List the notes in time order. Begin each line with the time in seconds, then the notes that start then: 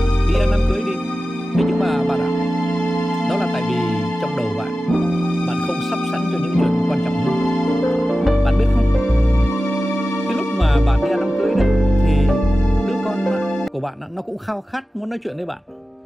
Already playing: F1 F3 A#3 C4 D#4 G4 A#4 G5 D#6
0.34 C5
1.54 F3 A#3 C4 F5 A5 C6
1.59 D4 A4
4.88 F3 A#3 C4 G5 D#6
4.92 D#4 G4
6.55 F3 A#3 C4 F5 A5 C6
6.59 D4 A4
7.26 A#3 G4
7.40 C4 A4
7.68 D4 A#4
7.83 C5
8.09 F4 D5
8.22 G1 G3 C4 D4 A#4 D5 D6
8.26 D#4 A#4 D5
8.94 C5
9.09 A#1
10.61 A1
10.75 D4 A#4
11.02 F4 D5
11.17 D#4 C5
11.43 D4 A#4
11.55 G1 G3 C4 D#4 F5 A5
11.60 F4 G#4 C5
11.68 A4
12.29 D5
12.42 F1
13.26 C5